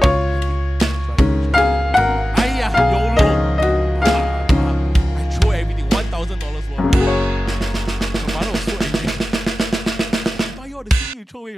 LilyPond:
<<
  \new Staff \with { instrumentName = "Upright piano" } { \time 4/4 \key fis \major \tempo 4 = 65 <eis' cis''>2 <gis' eis''>8 <ais' fis''>4 <gis' eis''>8 | <gis' dis''>8 <fis' dis''>8 <gis' eis''>4 r2 | r1 | }
  \new Staff \with { instrumentName = "Upright piano" } { \time 4/4 \key fis \major r4. <dis gis cis'>2~ <dis gis cis'>8 | <dis eis cis' eis'>4. <dis eis cis'>8 r2 | <fis, cis ais fis' gis' cis''>1 | }
  \new Staff \with { instrumentName = "FM bass" } { \clef bass \time 4/4 \key fis \major cis,4. cis,4 gis,,4 b,,8 | cis,4. cis,4 gis,,4. | fis,,1 | }
  \new DrumStaff \with { instrumentName = "Drums" } \drummode { \time 4/4 <bd cymr>8 cymr8 <cymr sn>8 <bd cymr>8 cymr8 cymr8 <cymr sn>8 cymr8 | <bd cymr>8 cymr8 <cymr sn>8 <bd cymr>8 <bd cymr>8 <bd cymr>8 <cymr sn>8 cymr8 | <cymc bd>8 sn32 sn32 sn32 sn32 sn32 sn32 sn32 sn32 sn32 sn32 sn32 sn32 sn32 sn32 sn32 sn32 sn32 sn32 sn32 sn32 sn32 sn32 sn8 <cymc bd>16 | }
>>